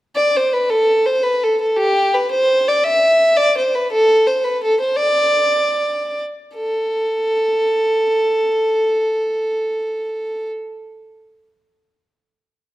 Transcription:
fiddle
0.15 D5
0.36 C5
0.53 B4
0.70 A4
1.06 C5
1.23 B4
1.43 A4
1.60 A4
1.77 G4
2.14 B4
2.31 C5
2.68 D5
2.83 E5
3.37 D5
3.57 C5
3.75 B4
3.92 A4
4.27 C5
4.44 B4
4.63 A4
4.80 C5
4.96 D5
6.55 A4

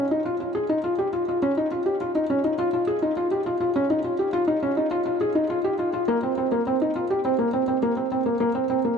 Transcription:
felt piano
0.11 D#4
0.25 F4
0.40 F4
0.55 G#4
0.69 D#4
0.84 F4
0.99 G4
1.13 F4
1.28 F4
1.42 C#4
1.57 D#4
1.71 F4
1.86 G4
2.01 F4
2.15 D#4
2.30 C#4
2.44 D#4
2.58 F4
2.73 F4
2.87 G#4
3.02 D#4
3.17 F4
3.31 G4
3.46 F4
3.60 F4
3.76 C#4
3.90 D#4
4.04 F4
4.19 G4
4.33 F4
4.48 D#4
4.63 C#4
4.77 D#4
4.91 F4
5.05 F4
5.21 G#4
5.35 D#4
5.50 F4
5.64 G4
5.79 F4
5.93 F4
6.08 A#3
6.23 C4
6.38 C4
6.52 A#3
6.67 C4
6.82 D#4
6.96 F4
7.10 G4
7.25 C4
7.39 A#3
7.53 C4
7.68 C4
7.83 A#3
7.97 C4
8.12 C4
8.26 A#3
8.40 A#3
8.55 C4
8.70 C4
8.85 A#3

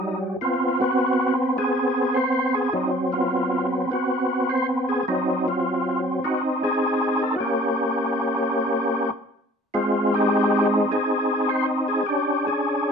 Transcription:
tonewheel organ
Already playing: F#3 G3 D#4
0.41 B3 C4 F4
0.80 B3 C4 F#4
1.58 B3 C4 G#4
2.14 C5
2.54 G#4
2.73 F#3 C4 D#4
3.12 B3 C4 F4
3.91 B3 C4 F#4
4.49 C5
4.89 G#4
5.08 F#3 C4 D#4
5.48 C4 F4
6.24 C4 D#4 F#4
6.63 C4 D#4 G#4
7.22 A4
7.36 F#4
7.40 A#3 C#4 G4
9.74 G#3 C4 F4
10.14 C4 D#4 G4
10.92 C4 D#4 G#4
11.49 C5
11.88 G#4
12.06 C#4 D4 G4
12.47 C#4 D4 G#4

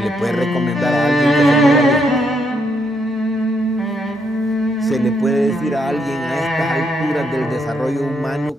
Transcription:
cello
Already playing: G3
0.28 F3
0.78 D3 D4
2.07 B3
2.50 A3
3.79 G3
4.21 A3
5.48 F3
5.93 E3
7.41 D3
7.96 D3

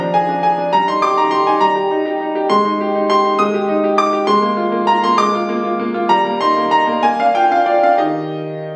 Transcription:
grand piano
Already playing: F3 A#5
0.00 D4
0.14 G#4 G#5
0.29 D4
0.43 G#4 G#5
0.58 D4
0.73 G3 A#5
0.88 D#4 C6
1.02 G4 D6
1.18 D#4 A#5
1.31 G4 C6
1.46 D#4 G#5
1.61 G3 A#5
1.76 G4
1.91 D#4
2.05 G4
2.20 D#4
2.35 G4
2.50 G#3 C6
2.65 D#4
2.81 G4
2.95 D#4
3.10 G4 C6
3.24 D#4
3.39 G#3 D#6
3.54 G4
3.69 D#4
3.84 G4
3.98 D#4 D6
4.13 G4
4.27 G#3 C6
4.42 A#3
4.57 F4
4.72 A#3
4.87 F4 A#5
5.03 A#3 C6
5.18 G#3 D6
5.34 F4
5.49 A#3
5.64 F4
5.79 A#3
5.94 F4
6.09 G3 A#5
6.25 A#3
6.41 D#4 C6
6.57 A#3
6.71 D#4 A#5
6.87 A#3
7.03 A#3 G#5
7.19 D4 F5
7.35 F4 G5
7.51 D4 F5
7.66 F4 D5
7.83 D4 F5
7.98 D#3 D#4 G4 D#5

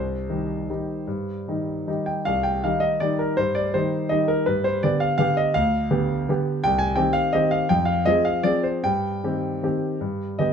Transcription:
grand piano
Already playing: C2 C5
0.29 D#3 G3 D#4
0.70 D#3 G3 D#4
1.07 G2
1.48 D#3 G3 D#4
1.88 D#3 G3 D#4
2.06 G5
2.25 C2 F5
2.43 G5
2.64 D#3 G3 D#4 F5
2.80 D#5
3.00 D#3 G3 D#4 D5
3.19 A#4
3.37 G2 C5
3.55 D5
3.74 D#3 G3 D#4 C5
4.09 D#3 G3 D#4 D#5
4.28 A#4
4.46 G2 B4
4.64 C5
4.83 D3 B3 G4 D5
5.00 F5
5.18 D3 B3 G4 F5
5.37 D#5
5.54 D2 F5
5.91 D3 B3 G4
6.29 D3 B3 G4
6.64 C2 G5
6.79 G#5
6.96 D#3 C4 G4 G5
7.13 F5
7.33 D#3 C4 G4 D#5
7.51 F5
7.69 F2 G5
7.85 F5
8.06 F3 C4 G#4 D#5
8.25 F5
8.43 F3 C4 G#4 D5
8.63 C5
8.84 G2 G5
9.24 D#3 C4 G4
9.63 D#3 C4 G4
10.01 G2
10.39 D3 B3 G4 D#5

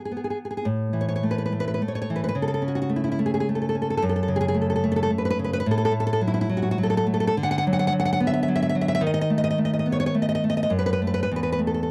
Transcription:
nylon-string guitar
Already playing: B3
0.05 G#4
0.11 B3
0.17 G#4
0.24 G#4
0.30 G#4
0.45 G#4
0.51 G#4
0.57 G#4
0.65 A2
0.93 E3
1.01 C#5
1.09 C#5
1.16 C#5
1.23 A3
1.31 B4
1.38 B4
1.46 B4
1.52 A3
1.60 B4
1.68 B4
1.74 B4
1.82 A3
1.88 C#5
1.95 C#5
2.02 C#5
2.10 E3
2.16 B4
2.24 B4
2.29 B4
2.35 C#3
2.42 A4
2.48 A4
2.54 A4
2.62 C#4
2.68 F#4
2.75 F#4
2.82 F#4
2.89 A3
2.96 E4
3.04 E4
3.12 E4
3.19 A3
3.26 G#4
3.34 G#4
3.40 G#4
3.49 A3
3.55 A4
3.62 A4
3.69 A4
3.75 C#4
3.82 A4
3.90 A4
3.97 A4
4.02 F#2
4.09 A4
4.16 A4
4.23 A4
4.28 C#3
4.36 G#4
4.41 G#4
4.48 G#4
4.54 A3
4.62 A4
4.70 A4
4.76 A4
4.84 A3
4.92 A4
4.96 A4
5.03 A4
5.10 A3
5.18 B4
5.25 B4
5.30 B4
5.39 C#3
5.44 B4
5.53 B4
5.60 B4
5.66 A2
5.71 A4
5.78 A4
5.85 A4
5.92 A3
6.00 A4
6.07 A4
6.13 A4
6.21 F#3
6.28 E4
6.34 E4
6.41 E4
6.49 F#3
6.57 F#4
6.62 F#4
6.71 F#4
6.78 F#3
6.83 A4
6.90 A4
6.97 A4
7.07 A3
7.14 A4
7.20 A4
7.27 A4
7.37 D3
7.43 F#5
7.51 F#5
7.58 F#5
7.67 F#3
7.73 F#5
7.79 F#5
7.87 F#5
7.92 F#3
8.00 F#5
8.05 F#5
8.13 F#5
8.20 B3
8.27 E5
8.34 E5
8.43 E5
8.48 F#3
8.55 E5
8.63 E5
8.69 E5
8.75 F#3
8.81 E5
8.88 E5
8.95 E5
9.01 D#3
9.07 D#5
9.14 D#5
9.21 D#5
9.30 A3
9.38 D#5
9.44 D#5
9.51 D#5
9.58 A3
9.65 D#5
9.73 D#5
9.79 D#5
9.86 B3
9.92 C#5
10.00 C#5
10.06 C#5
10.15 A3
10.22 D#5
10.29 D#5
10.35 D#5
10.44 A3
10.50 D#5
10.57 D#5
10.63 D#5
10.70 F#2
10.79 B4
10.86 B4
10.93 B4
11.02 A3
11.07 B4
11.14 B4
11.23 B4
11.31 E2
11.36 B4
11.43 B4
11.52 B4
11.59 A3
11.67 A4
11.74 A4
11.83 A4

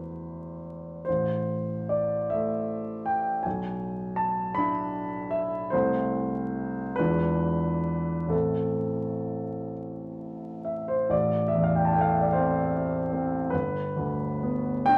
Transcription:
grand piano
Already playing: E2 E3 G#3 E4 B4 C5
1.05 A1 C5
1.89 D5
2.30 A3 E4 E5
3.06 G5
3.43 B1 G#5
4.16 A5
4.55 D4 E4 B5
5.31 E5
5.70 C2 A3 C4 E4 C5
6.96 E2 G#3 D4 F4 B4
8.27 A1 A3 C4 A4
8.32 E4
10.65 E5
10.88 C5
11.09 A1 D5
11.48 E5
11.55 E2
11.64 F5
11.76 G5
11.85 A5
11.93 A3 G5
12.01 F5
12.11 E5
12.21 D5
12.33 C4 C5
12.75 E4
13.13 C4
13.50 G1 B4
13.96 D2
14.43 B3
14.86 D4 G5

